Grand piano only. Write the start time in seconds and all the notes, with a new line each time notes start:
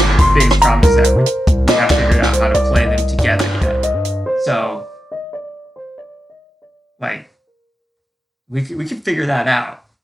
Already playing: D6
0.19 C6
0.62 A#5
0.83 A#4
1.04 C5
1.69 D#5
1.90 D5
2.33 C5
2.54 D5
2.87 D#5
3.19 D5
3.61 C5
3.83 D#5
4.26 C5
4.48 D5
5.12 D#5
5.33 D5
5.76 C5
5.98 D5
6.30 D#5
6.62 D5
7.04 C5
7.47 A#4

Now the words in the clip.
the biggest problem is that we we haven't figured out how to play them together yet. So, like, we we could figure that out,